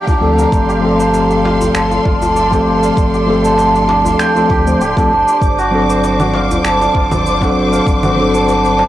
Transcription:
Already playing: santur F4 G4 A#4 D5 F5 G5, string section G4 F5 G5, synth texture D5
0.07 santur D4, kick, djembe tone, djembe bass, cabasa
0.20 sub bass D2, tine electric piano F3 A3 C4 A4, djembe tone
0.38 santur A#4, djembe tone, cabasa
0.52 sub bass G1, string section A4 C6, kick, cabasa
0.69 santur G4, cabasa
0.81 tine electric piano F3 A3 C4 A4
0.99 santur C5, cabasa
1.14 djembe slap, cabasa
1.30 santur G4, cabasa
1.44 santur F5, djembe slap, djembe tone
1.61 djembe bass, cabasa
1.75 sub bass G1, santur A4, finger snap, cabasa
1.91 djembe tone, cabasa
2.05 sub bass G1, santur F4, kick, djembe slap
2.22 djembe tone, djembe bass, cabasa
2.36 santur D5, cabasa
2.51 tine electric piano F3 A3 C4 A4, santur G4, kick, djembe slap, cabasa
2.66 sub bass G1
2.83 santur F5, djembe tone, cabasa
2.97 sub bass G1, kick, cabasa
3.14 santur G4, cabasa
3.26 tine electric piano F3 A3 C4 A4
3.44 santur A4, cabasa
3.58 djembe slap, cabasa
3.75 santur D4, cabasa
3.88 santur D4, djembe slap, djembe tone
4.05 djembe bass, cabasa
4.19 santur G5, finger snap, cabasa
4.35 tine electric piano F3 A3 C4 A4, djembe tone, cabasa
4.50 sub bass D2, santur G4, kick, djembe bass
4.66 tine electric piano F3 A3 C4 C5, cabasa
4.80 sub bass D1, santur G4, cabasa
4.97 tine electric piano F3 A3 C4 A4, santur D4, kick, djembe tone, djembe bass, cabasa
5.11 sub bass G1, djembe tone
5.28 santur D4, djembe tone, cabasa
5.41 sub bass G1, string section C5 D6, kick, cabasa
5.59 santur F#4, cabasa
5.71 tine electric piano F#3 C4 D4 A4
5.89 santur C5, cabasa
6.04 djembe slap, cabasa
6.20 santur F#4, low conga, cabasa
6.34 santur F5, djembe slap, djembe tone
6.51 djembe bass, cabasa
6.64 sub bass G1, santur A4, finger snap, cabasa
6.81 djembe tone, cabasa
6.95 sub bass G1, santur F4, kick, djembe slap
7.11 djembe tone, low conga, djembe bass, cabasa
7.26 santur D5, cabasa
7.41 tine electric piano F#3 C4 D4 A4, santur F#4, kick, djembe slap, cabasa
7.56 sub bass G1
7.73 santur F5, djembe tone, cabasa
7.87 sub bass G1, kick, cabasa
8.03 santur F#4, low conga, cabasa
8.16 tine electric piano F#3 C4 D4 A4
8.34 santur A4, cabasa
8.48 djembe slap, cabasa
8.64 santur D4, cabasa
8.79 santur D4, djembe slap, djembe tone

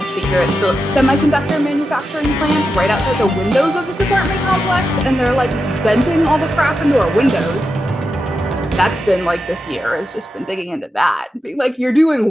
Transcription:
Already playing: tonewheel organ G4 B4 D5
0.00 electric slide guitar G4
0.23 fingered electric bass C#2, distorted electric guitar C#3, kick
0.47 fingered electric bass G2, distorted electric guitar G3, snare, open hi-hat
0.62 snare
0.73 fingered electric bass G1, distorted electric guitar G2, kick
0.98 fingered electric bass G1, distorted electric guitar G2, tonewheel organ G4 B4 D5, kick, open hi-hat
1.24 fingered electric bass G1, distorted electric guitar G2
1.48 snare, open hi-hat
1.99 open hi-hat
2.24 fingered electric bass C#2, distorted electric guitar C#3, kick
2.49 fingered electric bass G2, distorted electric guitar G3, electric slide guitar A#5, snare, open hi-hat
2.63 snare
2.74 fingered electric bass G1, distorted electric guitar G2, electric slide guitar A#5, kick
2.91 electric slide guitar G5
2.99 fingered electric bass G1, distorted electric guitar G2, kick, open hi-hat
3.04 electric slide guitar A#5
3.14 electric slide guitar G5
3.25 fingered electric bass G1, distorted electric guitar G2, electric slide guitar F5
3.50 electric slide guitar G5, snare, open hi-hat
4.00 fingered electric bass A#1, distorted electric guitar A#2, kick, open hi-hat
4.25 fingered electric bass F1, distorted electric guitar F2, kick
4.50 fingered electric bass A#1, distorted electric guitar A#2, snare
4.75 fingered electric bass G1, distorted electric guitar G2, mid tom
4.88 floor tom
5.01 fingered electric bass G1, tonewheel organ G#3 C4 D#4 C5, kick, crash
5.21 tonewheel organ G3 B3 D4 B4
5.26 kick, crash
5.39 crash
5.51 kick, crash
5.64 crash
5.76 kick, crash
5.89 crash
6.01 kick, crash
6.14 crash
6.26 kick, crash
6.39 crash
6.52 kick, crash
6.64 crash
6.77 kick, crash
6.90 crash
7.02 kick, crash
7.14 crash
7.27 snare
7.39 snare
7.50 high tom
7.62 high tom
7.75 high tom
7.88 mid tom
8.02 mid tom
8.13 mid tom
8.26 mid tom
8.38 mid tom
8.51 floor tom
8.64 floor tom
8.71 fingered electric bass G1, tonewheel organ G3 B3 D4 B4, kick, snare, crash

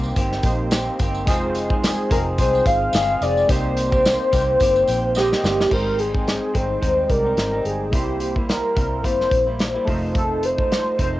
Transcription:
Already playing: fingered electric bass C2, clean electric guitar D#3 A#3 C4 G4, synth keys A#3 D#4 G4 C5
0.03 tambourine
0.16 fingered electric bass G1, clean electric guitar D#3 A#3 C4 G4, kick, closed hi-hat, tambourine
0.32 snare
0.43 fingered electric bass A#1, synth keys A#3 D#4 G4 C5, kick, closed hi-hat, tambourine
0.71 clean electric guitar D#3 A#3 C4 G4, snare, closed hi-hat, tambourine
0.99 fingered electric bass G1, clean electric guitar D#3 A#3 C4 G4, kick, closed hi-hat, tambourine
1.15 tambourine
1.25 fingered electric bass F1, clean electric guitar F2 C3 D#3 G#3 C4 G#4, synth keys G#3 D#4 F4, kick, closed hi-hat, tambourine
1.30 synth keys C5
1.55 closed hi-hat, tambourine
1.70 clean electric guitar D#3 G#3 C4 G#4, kick
1.84 soft synth lead G#4, snare, closed hi-hat, tambourine
2.10 fingered electric bass F1, clean electric guitar D#3 G#3 C4 G#4, soft synth lead A#4, kick, closed hi-hat, tambourine
2.38 fingered electric bass C2, clean electric guitar D#3 G#3 C4 G#4, soft synth lead C5, kick, closed hi-hat, tambourine
2.55 tambourine
2.66 fingered electric bass G#1, soft synth lead F5, kick, closed hi-hat, tambourine
2.93 fingered electric bass G1, clean electric guitar D#3 G#3 C4 G#4, snare, closed hi-hat, tambourine
3.21 fingered electric bass F1, clean electric guitar D#3 G#3 C4 G#4, soft synth lead D5, closed hi-hat, tambourine
3.37 tambourine
3.47 fingered electric bass C2, clean electric guitar C3 D#3 A#3 C4 G4, synth keys A#3 D#4 G4, soft synth lead C5, kick, closed hi-hat, tambourine
3.52 synth keys C5
3.77 closed hi-hat, tambourine
3.91 clean electric guitar A#3 C4 G4, kick, tambourine
4.05 snare, closed hi-hat, tambourine
4.32 fingered electric bass C2, clean electric guitar D#3 A#3 C4 G4, kick, closed hi-hat, tambourine
4.60 fingered electric bass G1, clean electric guitar D#3 A#3 C4 G4, kick, closed hi-hat, tambourine
4.76 tambourine
4.88 fingered electric bass A#1, synth keys G5, closed hi-hat, tambourine
5.15 clean electric guitar D#3 A#3 C4 G4, soft synth lead G4, synth keys D#5, snare, tambourine
5.32 snare
5.43 fingered electric bass G1, clean electric guitar D#3 A#3 C4 G4, snare, tambourine
5.60 snare
5.69 fingered electric bass G#1, clean electric guitar G#2 D#3 G3 C4 D#4, synth keys G#3 D#4 G5, soft synth lead A#4, kick, crash
5.74 synth keys C5
5.99 soft synth lead G#4, closed hi-hat
6.13 clean electric guitar C4 D#4, kick
6.28 snare, closed hi-hat
6.54 fingered electric bass G#1, clean electric guitar D#3 G3 C4 D#4, soft synth lead C5, kick, closed hi-hat
6.81 fingered electric bass D#2, clean electric guitar G#2 D#3 G3 C4 D#4, kick, closed hi-hat
7.09 fingered electric bass C2, synth keys G#3 D#4 G4 D5, soft synth lead A#4, kick, closed hi-hat
7.24 clean electric guitar G3 C4 D#4
7.37 fingered electric bass G#1, snare, closed hi-hat
7.52 clean electric guitar G3 C4 D#4
7.65 fingered electric bass G1, soft synth lead G#4, closed hi-hat
7.90 fingered electric bass C2, clean electric guitar C3 G3 A#3 E4, synth keys A#3 E4 G4, soft synth lead G4, kick, closed hi-hat
7.95 synth keys C5
8.20 soft synth lead G4, closed hi-hat
8.35 clean electric guitar G3 A#3 E4, kick
8.49 soft synth lead A#4, snare, closed hi-hat
8.75 fingered electric bass C2, clean electric guitar C3 G3 A#3 E4, kick, closed hi-hat
9.03 fingered electric bass G1, clean electric guitar C3 G3 A#3 E4, soft synth lead C5, kick, closed hi-hat
9.21 snare
9.31 fingered electric bass A#1, kick, closed hi-hat
9.46 clean electric guitar G3 A#3 E4
9.59 snare, closed hi-hat
9.74 clean electric guitar G3 A#3 E4
9.85 fingered electric bass F1, clean electric guitar F2 C3 D#3 A3 D#4, synth keys A3 D#4 F4, kick, open hi-hat
9.90 synth keys C5
10.15 soft synth lead A4, kick, closed hi-hat
10.43 soft synth lead C5, closed hi-hat
10.58 clean electric guitar D#3 A3 D#4, kick
10.72 snare, closed hi-hat
10.98 fingered electric bass F1, clean electric guitar C3 D#3 A3 D#4, soft synth lead C5, kick, closed hi-hat

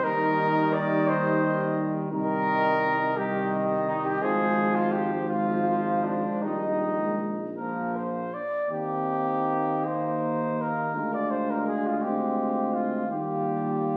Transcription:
0.02 tuba D#2, trombone D#3, euphonium G3, flugelhorn A#4, cornet D#5
0.73 flugelhorn D5
1.08 flugelhorn C5
2.11 tuba C2, trombone D#3, euphonium G3, flugelhorn A#4, cornet D#5
3.17 trombone D#3, euphonium G3, flugelhorn G4, cornet D#5
3.88 flugelhorn D#4
4.05 flugelhorn G4
4.22 tuba G#1, trombone F3, euphonium G#3, flugelhorn G#4, cornet C5
4.75 flugelhorn F4
4.92 flugelhorn G4
5.29 trombone F3, euphonium G#3, flugelhorn F4, cornet C5
6.04 flugelhorn D4
6.41 tuba A#1, trombone D#3, euphonium G3, flugelhorn D#4, cornet D#5
7.00 euphonium G#3
7.57 trombone F3, euphonium A#3, cornet A#4
7.96 cornet C5
8.34 cornet D5
8.68 tuba D#2, trombone A#3, euphonium C4, flugelhorn D#4, cornet G4
9.85 euphonium A#3, cornet C5
10.61 cornet A#4
10.94 tuba D2, trombone G#3, euphonium D4, flugelhorn F4
11.14 cornet D5
11.31 cornet C5
11.50 cornet A#4
11.67 cornet G#4
11.87 cornet F4
12.02 euphonium C4, cornet G4
12.74 cornet F4
13.08 tuba D#2, trombone G3, euphonium A#3, cornet G4

